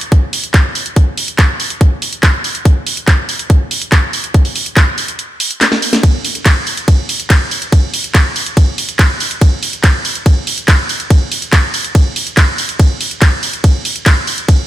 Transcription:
0.01 closed hi-hat
0.12 kick, closed hi-hat
0.33 open hi-hat
0.44 closed hi-hat
0.54 kick, clap, closed hi-hat
0.75 open hi-hat
0.86 closed hi-hat
0.96 kick, closed hi-hat
1.17 open hi-hat
1.28 closed hi-hat
1.39 kick, clap, closed hi-hat
1.60 open hi-hat
1.70 closed hi-hat
1.81 kick, closed hi-hat
2.02 open hi-hat
2.13 closed hi-hat
2.23 kick, clap, closed hi-hat
2.44 open hi-hat
2.55 closed hi-hat
2.65 kick, closed hi-hat
2.87 open hi-hat
2.97 closed hi-hat
3.08 kick, clap, closed hi-hat
3.29 open hi-hat
3.39 closed hi-hat
3.50 kick, closed hi-hat
3.71 open hi-hat
3.82 closed hi-hat
3.92 kick, clap, closed hi-hat
4.13 open hi-hat
4.24 closed hi-hat
4.34 kick, closed hi-hat
4.45 open hi-hat
4.56 open hi-hat
4.66 closed hi-hat
4.77 kick, clap, closed hi-hat
4.98 open hi-hat
5.08 closed hi-hat
5.19 closed hi-hat
5.40 open hi-hat
5.51 closed hi-hat
5.61 snare, clap, closed hi-hat
5.72 snare
5.82 open hi-hat
5.93 snare, closed hi-hat
6.03 kick, closed hi-hat, ride
6.25 open hi-hat
6.35 closed hi-hat
6.46 kick, clap, closed hi-hat, ride
6.67 open hi-hat
6.77 closed hi-hat
6.88 kick, closed hi-hat, ride
7.09 open hi-hat
7.20 closed hi-hat
7.30 kick, clap, closed hi-hat, ride
7.51 open hi-hat
7.62 closed hi-hat
7.72 kick, closed hi-hat, ride
7.94 open hi-hat
8.04 closed hi-hat
8.15 kick, clap, closed hi-hat, ride
8.36 open hi-hat
8.46 closed hi-hat
8.57 kick, closed hi-hat, ride
8.78 open hi-hat
8.89 closed hi-hat
8.99 kick, clap, closed hi-hat, ride
9.20 open hi-hat
9.31 closed hi-hat
9.41 kick, closed hi-hat, ride
9.63 open hi-hat
9.73 closed hi-hat
9.84 kick, clap, closed hi-hat, ride
10.05 open hi-hat
10.15 closed hi-hat
10.26 kick, closed hi-hat, ride
10.47 open hi-hat
10.58 closed hi-hat
10.68 kick, clap, closed hi-hat, ride
10.89 open hi-hat
11.00 closed hi-hat
11.10 kick, closed hi-hat, ride
11.32 open hi-hat
11.42 closed hi-hat
11.53 kick, clap, closed hi-hat, ride
11.74 open hi-hat
11.84 closed hi-hat
11.95 kick, closed hi-hat, ride
12.16 open hi-hat
12.27 closed hi-hat
12.37 kick, clap, closed hi-hat, ride
12.58 open hi-hat
12.69 closed hi-hat
12.79 kick, closed hi-hat, ride
13.01 open hi-hat
13.11 closed hi-hat
13.22 kick, clap, closed hi-hat, ride
13.43 open hi-hat
13.53 closed hi-hat
13.64 kick, closed hi-hat, ride
13.85 open hi-hat
13.96 closed hi-hat
14.06 kick, clap, closed hi-hat, ride
14.27 open hi-hat
14.38 closed hi-hat
14.48 kick, closed hi-hat, ride

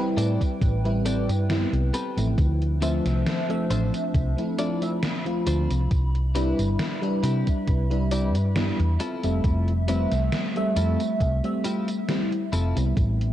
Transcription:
Already playing: G3 C4 B4 G5
0.00 E4
0.17 A2 C4 G4 A4 D5, closed hi-hat, tambourine
0.41 kick, closed hi-hat, tambourine
0.61 A1, kick, closed hi-hat, tambourine
0.84 G3 C4 E4 B4, closed hi-hat
1.05 C4 G4 A4 D5, closed hi-hat, tambourine
1.29 G2, closed hi-hat, tambourine
1.49 G3 B3 C4 E4, snare, closed hi-hat, tambourine
1.73 C2, closed hi-hat
1.94 C4 G4 A4 B4, closed hi-hat, tambourine
2.17 A1 F3 A3 C4 E4, closed hi-hat, tambourine
2.38 D2 D4 C5, kick, closed hi-hat, tambourine
2.62 closed hi-hat
2.81 F3 A3 C4 D4 F4 A4 C5 E5, closed hi-hat, tambourine
3.05 C2, snare, closed hi-hat, tambourine
3.27 snare, closed hi-hat, tambourine
3.49 F3 A3 C4 E5, closed hi-hat
3.70 A1 D4 F4 A4 C5, closed hi-hat, tambourine
3.94 closed hi-hat, tambourine
4.14 C2 B5, kick, closed hi-hat, tambourine
4.37 F3 A3 C4 E4, closed hi-hat
4.58 F3 A3 C4 D4 E4 F4 A4 D5, closed hi-hat, tambourine
4.81 F3 A3 C4 E5, closed hi-hat, tambourine
5.03 snare, closed hi-hat, tambourine
5.25 F3 A3 C4 F4, closed hi-hat
5.47 D2 D4 F4 A4 C5, closed hi-hat, tambourine
5.70 C2, closed hi-hat, tambourine
5.91 C2 E5, kick, closed hi-hat, tambourine
6.15 closed hi-hat
6.35 G3 C4 D4 E4 G4 B4, closed hi-hat, tambourine
6.59 G1, closed hi-hat, tambourine
6.79 snare, closed hi-hat, tambourine
7.02 G3 D4 E4 B4, closed hi-hat
7.23 C3 C4 E4 G4 B4, closed hi-hat, tambourine
7.47 kick, closed hi-hat, tambourine
7.67 C2, kick, closed hi-hat, tambourine
7.90 G3 D4 E4 B4, closed hi-hat
8.11 C4 E4 G4 D5, closed hi-hat, tambourine
8.35 G2, closed hi-hat, tambourine
8.55 G3 B3 D4 E4, snare, closed hi-hat, tambourine
8.79 E2, closed hi-hat
8.99 F3 A3 C4 E4 F4 A4 E5, closed hi-hat, tambourine
9.23 F1 G3 A3 C4 E5, closed hi-hat, tambourine
9.44 F1, kick, closed hi-hat, tambourine
9.68 closed hi-hat
9.88 G3 A3 C4 E4 F4 B4 E5, closed hi-hat, tambourine
10.12 C2, snare, closed hi-hat, tambourine
10.32 snare, closed hi-hat, tambourine
10.56 G3 A3 C4 E5, closed hi-hat
10.76 F2 C4 E4 F4 A4, closed hi-hat, tambourine
11.00 closed hi-hat, tambourine
11.20 C2, kick, closed hi-hat, tambourine
11.44 G3 A3 C4 E5, closed hi-hat
11.64 C4 E4 F4 G4, closed hi-hat, tambourine
11.88 closed hi-hat, tambourine
12.08 G3 A3 C4 E4, snare, closed hi-hat, tambourine
12.32 closed hi-hat
12.52 F1 C4 E4 F4 A4, closed hi-hat, tambourine
12.75 C2 G3 B3 C4 E4, closed hi-hat, tambourine
12.96 A1 B4 G5, kick, closed hi-hat, tambourine
13.21 closed hi-hat

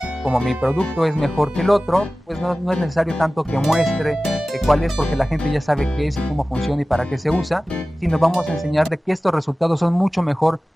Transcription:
Already playing: F#5
0.03 D2 D3 A3 C4 F#4 A4
0.27 A4
0.40 D3 A3 C4 F#4 A4 C5
0.65 B4
0.80 D3 A3 C4 F#4 A4
1.16 G1 D3 F#3 B3 D4 G4 B4
1.54 D3 F#3 B3 D4 G4
1.94 D3 F#3 B3 D4 G4
2.31 D2 D3 F#3 B3 D4 G4
2.72 D3 F#3 B3 D4 G4
3.09 D3 F#3 B3 D4 G4
3.45 A1 E3 G3 C4 E4
3.49 A4
3.64 D5
3.72 E5
3.86 E3 G3 C4 E4 A4
4.24 E3 G3 C4 E4 A4 D5
4.48 C5
4.61 G1 D3 F3 B3 D4 G4 B4
4.89 D5
5.01 D3 F3 B3 D4 G4
5.39 D3 F3 B3 D4 G4
5.77 C2 C3 G3 B3 E4 G4
6.16 C3 G3 B3 E4 G4
6.55 C3 G3 B3 E4 G4
6.91 F2 F3 C4 D#4 A4
7.29 D2 F3 C4 D#4 A4
7.67 D#2 F3 C4 D#4
7.71 A4
8.05 E2
8.09 E3 B3 D4 G4
8.34 D5
8.46 E3 B3 D4 G4
8.85 E3 E5

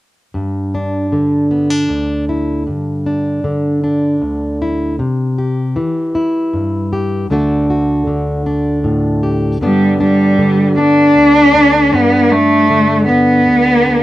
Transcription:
0.34 G2
0.74 D4
1.12 D3
1.51 B3
1.70 D4
1.89 D2
2.29 E4
2.67 G2
3.06 D4
3.44 D3
3.84 D4
4.22 D2
4.62 E4
4.99 C3
5.38 G4
5.76 E3
6.15 E4
6.53 G2
6.93 G4
7.30 D2 D3 A3 D4 F#4
7.70 F#4
8.07 D3
8.46 D4
8.84 A2
9.23 G4
9.61 G2 D3 G3 B3 D4
10.00 G3 D4
10.38 D3
10.78 B3 D4
11.16 D2
11.55 D4
11.92 G2 B3 D4
12.31 A3 D4
12.70 D3
13.08 B3
13.46 D2
13.86 D4

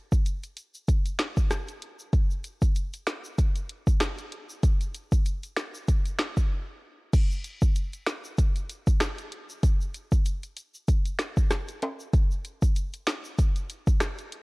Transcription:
0.12 kick, shaker
0.26 closed hi-hat, shaker
0.43 closed hi-hat, shaker
0.57 closed hi-hat, shaker
0.74 shaker
0.88 kick, closed hi-hat, shaker
1.06 closed hi-hat, shaker
1.19 finger snap, snare, closed hi-hat
1.37 kick, shaker
1.51 cross-stick, snare, closed hi-hat, shaker
1.68 closed hi-hat, shaker
1.82 closed hi-hat
1.99 shaker
2.13 kick, closed hi-hat, shaker
2.31 shaker
2.44 closed hi-hat, shaker
2.62 kick, shaker
2.76 closed hi-hat, shaker
2.93 closed hi-hat, shaker
3.07 finger snap, snare, closed hi-hat, shaker
3.24 shaker
3.38 kick, closed hi-hat, shaker
3.56 closed hi-hat, shaker
3.69 closed hi-hat
3.87 kick, shaker
4.00 finger snap, cross-stick, snare, closed hi-hat, shaker
4.18 closed hi-hat, shaker
4.32 closed hi-hat
4.49 shaker
4.63 kick, closed hi-hat, shaker
4.81 closed hi-hat, shaker
4.94 closed hi-hat, shaker
5.12 kick, shaker
5.26 closed hi-hat, shaker
5.43 closed hi-hat, shaker
5.57 finger snap, snare, closed hi-hat, shaker
5.75 shaker
5.88 kick, closed hi-hat, shaker
6.06 closed hi-hat, shaker
6.19 finger snap, snare, closed hi-hat
6.37 kick, shaker
7.13 kick, closed hi-hat, crash, shaker
7.31 shaker
7.44 closed hi-hat, shaker
7.62 kick, shaker
7.76 closed hi-hat, shaker
7.93 closed hi-hat, shaker
8.07 finger snap, snare, closed hi-hat, shaker
8.24 shaker
8.38 kick, closed hi-hat, shaker
8.56 closed hi-hat, shaker
8.69 closed hi-hat, shaker
8.87 kick, shaker
9.00 finger snap, cross-stick, snare, closed hi-hat, shaker
9.18 closed hi-hat, shaker
9.32 closed hi-hat
9.50 shaker
9.63 kick, closed hi-hat, shaker
9.81 shaker
9.94 closed hi-hat, shaker
10.12 kick, shaker
10.26 closed hi-hat, shaker
10.43 closed hi-hat, shaker
10.57 closed hi-hat, shaker
10.74 shaker
10.88 kick, closed hi-hat, shaker
11.06 closed hi-hat, shaker
11.19 finger snap, snare, closed hi-hat, shaker
11.37 kick, shaker
11.51 cross-stick, snare, closed hi-hat, shaker
11.68 closed hi-hat, shaker
11.82 closed hi-hat, high timbale
11.99 shaker
12.13 kick, closed hi-hat, shaker
12.31 shaker
12.44 closed hi-hat, shaker
12.62 kick, shaker
12.75 closed hi-hat, shaker
12.93 closed hi-hat, shaker
13.07 finger snap, snare, closed hi-hat, shaker
13.24 shaker
13.38 kick, closed hi-hat, shaker
13.56 closed hi-hat, shaker
13.69 closed hi-hat, shaker
13.87 kick, shaker
14.00 finger snap, cross-stick, snare, closed hi-hat, shaker
14.18 closed hi-hat, shaker
14.32 closed hi-hat

